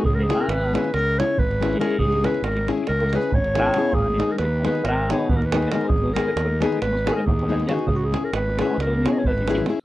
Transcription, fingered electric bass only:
\new Staff \with { instrumentName = "Fingered electric bass" } { \clef bass \time 9/8 \key cis \dorian \tempo 4. = 92 cis,4 gis,,4 cis,4 gis,,4. | cis,4 gis,,4 cis,4 gis,,4. | gis,,4 dis,4 gis,,4 dis,4. | gis,,4 dis,4 gis,,4 dis,4. |
cis,4 gis,,4 cis,4 gis,,4. | }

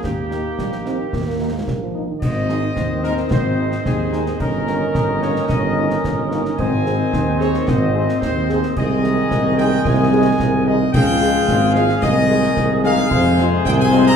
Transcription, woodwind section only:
\new Staff \with { instrumentName = "Woodwind section" } { \time 2/4 \key aes \major \tempo 4 = 110 << { g'2~ | g'4 r4 | ees''2~ | ees''2 |
ees''2~ | ees''2 | ees''2~ | ees''2 |
ees''2~ | ees''2 | f''2 | ees''2 |
c''2 | } \\ { r2 | r2 | c''2~ | c''2 |
bes'2~ | bes'2 | c''2~ | c''2 |
aes'2~ | aes'2 | aes'2~ | aes'2 |
aes'2 | } >> }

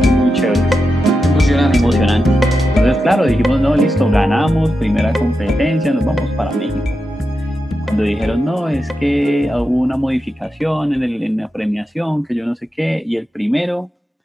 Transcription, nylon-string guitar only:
\new Staff \with { instrumentName = "Nylon-string guitar" } { \time 4/4 \key aes \major \tempo 4 = 88 <aes c' ees' f' g'>4. <aes c' ees' f' g'>4~ <aes c' ees' f' g'>16 <aes c' ees' f' g'>8 <aes c' ees' f' g'>8. | <g aes c' ees' bes'>4. <g aes c' ees' bes'>2~ <g aes c' ees' bes'>8 | <aes des' ees' fes' aes'>4. <aes des' ees' fes' aes'>2 r8 | <bes des' ees' f' aes'>4. <bes des' ees' f' aes'>2~ <bes des' ees' f' aes'>8 |
<g aes c' ees' f'>4. <g aes c' ees' f'>4~ <g aes c' ees' f'>16 <aes c' ees' f' g'>8 <g aes c' ees' f'>8. | }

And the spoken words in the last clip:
muy chévere. Emocionante. Emocionante. Entonces, claro, dijimos, no, listo, ganamos, primera competencia, nos vamos para México cuando dijeron, no, es que hubo una modificación en, el, en, la premiación, que yo no sé qué, y el primero